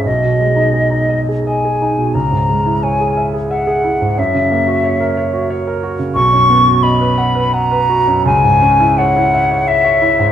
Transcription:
<<
  \new Staff \with { instrumentName = "Flute" } { \time 3/4 \key cis \dorian \tempo 4 = 88 dis''2 gis''4 | ais''4 gis''8 r8 fis''4 | e''2 r4 | cis'''4 b''4 ais''4 |
gis''4 fis''4 e''4 | }
  \new Staff \with { instrumentName = "Grand piano" } { \time 3/4 \key cis \dorian b,,16 b,16 gis16 dis'16 gis'16 dis'16 dis''16 gis'16 dis''16 gis'16 dis'16 b,16 | cis,16 gis,16 gis16 e'16 cis''16 gis'16 e''16 gis'16 e''16 gis'16 e'16 gis,16 | fis,16 cis16 ais16 fis'16 cis''16 ais'16 cis''16 fis'16 cis''16 ais'16 fis'16 cis16 | b,,16 fis,16 b16 fis'16 dis''16 b'16 fis''16 b'16 fis''16 b'16 fis'16 fis,16 |
cis,16 gis,16 cis'16 e'16 cis''16 e'16 e''16 cis''16 e''16 cis''16 e'16 gis,16 | }
>>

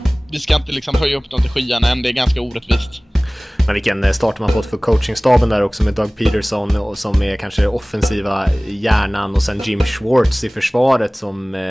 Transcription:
\new DrumStaff \with { instrumentName = "Drums" } \drummode { \time 4/4 \tempo 4 = 68 <hh bd>8 <hh bd>16 hh16 <hh bd ss>8 <hho bd>16 hh16 <hh bd>8 <hh bd>16 hh16 <hh bd ss>8 <hh bd>16 hh16 | <hh bd>8 <hho bd>16 hh16 <hh bd ss>8 <hho bd>16 hh16 <hh bd>8 <hh bd>16 hh16 <hh bd ss>8 <hh bd>16 hh16 | <hh bd>8 <hh bd>16 hh16 <hh bd ss>8 <hho bd>16 hh16 <hh bd>8 <hho bd>16 <hh ss>16 <hh bd ss>8 <hh bd>16 hh16 | }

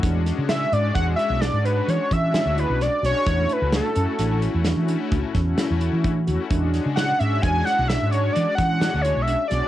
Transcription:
<<
  \new Staff \with { instrumentName = "Analog synth lead" } { \time 7/4 \key e \mixolydian \tempo 4 = 130 r4 e''8 d''8 fis''8 e''8 d''8 b'8 cis''8 e''4 b'8 d''8 cis''8~ | cis''8 b'8 a'4. r1 r8 | r4 fis''8 e''8 gis''8 fis''8 e''8 cis''8 d''8 fis''4 cis''8 e''8 d''8 | }
  \new Staff \with { instrumentName = "Tine electric piano" } { \time 7/4 \key e \mixolydian d'4 d'8 cis'8 d'8 e'8 d'8 d'4 cis'4 e'8 d'8 fis'8 | d'4 d'8 cis'8 d'8 e'8 d'8 d'4 cis'4 e'8 d'8 fis'8 | d'4 d'8 cis'8 d'8 e'8 d'8 d'4 cis'4 e'8 d'8 fis'8 | }
  \new Staff \with { instrumentName = "Analog synth pad" } { \time 7/4 \key e \mixolydian <gis cis' d' fis'>8 <gis cis' d' fis'>8. r16 <gis cis' d' fis'>8 <gis cis' d' fis'>4 r16 <gis cis' d' fis'>4~ <gis cis' d' fis'>16 r16 <gis cis' d' fis'>4. r16 <gis cis' d' fis'>8 | <a cis' e' fis'>8 <a cis' e' fis'>8. r16 <a cis' e' fis'>8 <a cis' e' fis'>4 r16 <a cis' e' fis'>4~ <a cis' e' fis'>16 r16 <a cis' e' fis'>4. r16 <a cis' e' fis'>8 | <gis cis' d' fis'>8 <gis cis' d' fis'>8. r16 <gis cis' d' fis'>8 <gis cis' d' fis'>4 r16 <gis cis' d' fis'>4~ <gis cis' d' fis'>16 r16 <gis cis' d' fis'>4. r16 <gis cis' d' fis'>8 | }
  \new Staff \with { instrumentName = "Fretless electric bass" } { \clef bass \time 7/4 \key e \mixolydian e,8. cis8. gis,8 e,8 r16 b,,8 gis,8. e16 r16 e8. d,8 b,,8 r16 b,,16 r16 | e,8 r16 cis,8 r16 fis,16 r16 a,,8. e,8 e8 r16 cis,16 r16 e,8 r16 e,8 e8. e,16 r16 | e,8. cis8. gis,8 e,8 r16 b,,8 gis,8. e16 r16 e8. d,8 b,,8 r16 b,,16 r16 | }
  \new DrumStaff \with { instrumentName = "Drums" } \drummode { \time 7/4 <hh bd>8 <hh sn>8 <hh sn>8 hh8 <hh bd>8 hh8 <hh sn>8 hh8 hh8 <hh bd>8 <hh sn>8 hh8 <hh sn>8 <hh sn>8 | <hh bd>8 hh8 <hh sn>8 hh8 <hh sn>8 hh8 <hh sn>8 hh8 <hh bd>8 <hh bd sn>8 <hh sn>8 hh8 <hh bd>8 hh8 | <hh bd>8 <hh sn>8 <hh sn>8 hh8 <hh bd>8 <hh sn>8 <hh sn>8 hh8 hh8 <hh bd sn>8 <hh sn>8 hh8 hh8 <hh sn>8 | }
>>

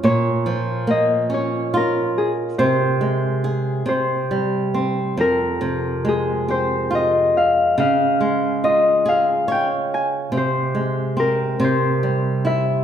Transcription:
<<
  \new Staff \with { instrumentName = "Harp" } { \time 6/8 \key f \minor \tempo 4. = 47 des''4 ees''8 des''8 bes'8 aes'8 | c''4. c''4 r8 | bes'4 aes'8 c''8 ees''8 f''8 | f''4 ees''8 f''8 g''8 aes''8 |
c''4 bes'8 c''4 e''8 | }
  \new Staff \with { instrumentName = "Nylon-string guitar" } { \clef bass \time 6/8 \key f \minor bes,8 f8 bes8 des'8 f'4 | c8 aes8 aes'8 c8 g8 c'8 | f,8 c8 aes8 c'8 f'4 | des8 aes8 f'8 aes'8 des''4 |
c8 aes8 c'8 c8 g8 e'8 | }
>>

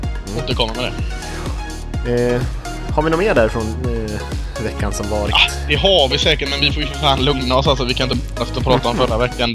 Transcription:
<<
  \new Staff \with { instrumentName = "Synth pluck" } { \time 4/4 \key cis \mixolydian \tempo 4 = 126 eis''16 r8 dis''16 r8 eis''8. fis''16 gis''8. gis''16 r8 | eis''16 r8 dis''16 r8 eis''8. fis''16 gis''8. gis''16 r8 | cis''16 r8 b'16 r8 cis''8. dis''16 eis''8. eis''16 r8 | cis''16 r8 b'16 r8 cis''8. dis''16 eis''8. eis''16 r8 |
dis''16 r8 cis''16 r8 dis''8. eis''16 fis''8. fis''16 r8 | }
  \new Staff \with { instrumentName = "Supersaw synth" } { \time 4/4 \key cis \mixolydian <dis' eis' fis' ais' eis''>16 r8 <dis' eis' fis' ais' dis''>16 r8 <dis' eis' fis' ais' eis''>8. <dis' eis' fis' ais' fis''>16 <dis' eis' fis' ais' gis''>8. <dis' eis' fis' ais' gis''>16 r8 | <dis' eis' fis' ais' eis''>16 r8 <dis' eis' fis' ais' dis''>16 r8 <dis' eis' fis' ais' eis''>8. <dis' eis' fis' ais' fis''>16 <dis' eis' fis' ais' gis''>8. <dis' eis' fis' ais' gis''>16 r8 | <eis' gis' cis''>16 r8 <eis' gis' b'>16 r8 <eis' gis' cis''>8. <eis' gis' dis''>16 <eis' gis' eis''>8. <eis' gis' eis''>16 r8 | <eis' gis' cis''>16 r8 <eis' gis' b'>16 r8 <eis' gis' cis''>8. <eis' gis' dis''>16 <eis' gis' eis''>8. <eis' gis' eis''>16 r8 |
<b dis' gis' ais' dis''>16 r8 <b dis' gis' ais' cis''>16 r8 <b dis' gis' ais' dis''>8. <b dis' gis' ais' eis''>16 <b dis' gis' ais' fis''>8. <b dis' gis' ais' fis''>16 r8 | }
  \new Staff \with { instrumentName = "Detuned saw bass" } { \clef bass \time 4/4 \key cis \mixolydian dis,,8. dis,,8. dis,,8. dis,,16 dis,,8. dis,,8. | dis,,8. dis,,8. dis,,8. dis,,16 dis,,8. dis,8. | cis,8. cis,8. cis,8. cis,16 cis,8. cis,8. | cis,8. cis,8. cis,8. cis,16 cis,8. cis,8. |
gis,,8. gis,,8. gis,,8. gis,,16 gis,,8. gis,,8. | }
  \new DrumStaff \with { instrumentName = "Drums" } \drummode { \time 4/4 <hh bd>16 <hh ss>16 hho16 hh16 <hh bd sn>16 hh16 <hho ss>16 hh16 <hh bd>16 hh16 hho16 hho16 <hh bd sn>16 hh16 hho16 hh16 | <hh bd>16 <hh ss>16 hho16 hh16 <hh bd sn>16 hh16 hho16 hh16 <hh bd>16 hh16 <hho sn>16 hh16 <hh bd sn>16 <hh ss>16 hho16 hh16 | <hh bd>16 <hh ss>16 hho16 hh16 <hh bd sn>16 hh16 hho16 hh16 <hh bd>16 hh16 hho16 hho16 <hh bd sn>16 hh16 hho16 hh16 | <hh bd>16 <hh ss>16 hho16 hh16 <hh bd sn>16 hh16 <hho ss>16 hh16 <hh bd>16 hh16 hho16 hh16 <hh bd sn>16 <hh ss>16 hho16 hh16 |
<hh bd>16 <hh ss>16 hho16 hh16 <hh bd sn>16 hh16 <hho ss>16 hh16 <hh bd>16 hh16 hho16 hho16 <bd sn>16 hh16 hho16 hh16 | }
>>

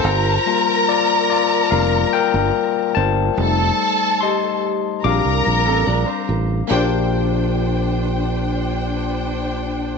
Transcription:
<<
  \new Staff \with { instrumentName = "String section" } { \time 4/4 \key bes \major \tempo 4 = 72 <bes' bes''>2.~ <bes' bes''>8 r8 | <a' a''>4. r8 <bes' bes''>4. r8 | <d' c'' g''>1 | }
  \new Staff \with { instrumentName = "Clean electric guitar" } { \time 4/4 \key bes \major r1 | r2 r8. <c' a'>16 <d' bes'>16 c''8. | r1 | }
  \new Staff \with { instrumentName = "Tine electric piano" } { \time 4/4 \key bes \major <f' c''>8 r8 <f' d''>8 <f' d''>8 <bes' f''>8 <bes' g''>4 <c'' a''>8~ | <c'' a''>8 r8 <ees'' c'''>4 <f'' d'''>4. r8 | <bes d' g' c''>1 | }
  \new Staff \with { instrumentName = "Tine electric piano" } { \time 4/4 \key bes \major r8 <g bes f'>4. <g bes f'>8 r4. | <g a ees'>2 <g c' d'>2 | r1 | }
  \new Staff \with { instrumentName = "Vibraphone" } { \time 4/4 \key bes \major f'8 r2. r8 | r4 g'4. r4. | f'1 | }
  \new Staff \with { instrumentName = "Fingered electric bass" } { \clef bass \time 4/4 \key bes \major g,,8 r4. f,,8 r16 g,,16 r8 g,,8 | f,,8 r4. bes,,16 c,16 bes,,16 a,,16 bes,,16 r16 a,,8 | bes,,1 | }
>>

